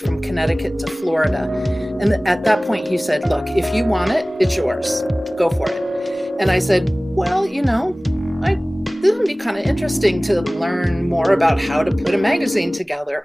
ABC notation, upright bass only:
X:1
M:4/4
L:1/8
Q:"Swing 16ths" 1/4=75
K:Bbm
V:1 name="Upright bass" clef=bass
A,,,2 z B,,,3 z2 | D,,2 z E,,3 z2 | C,,2 z =D,, F,,,2 z2 | B,,,2 z C,,3 z2 |]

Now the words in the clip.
from connecticut to florida. And at that point he said look if you want it it's yours. Go for it. And i said well you know i this would be kind of interesting to learn more about how to put a magazine together.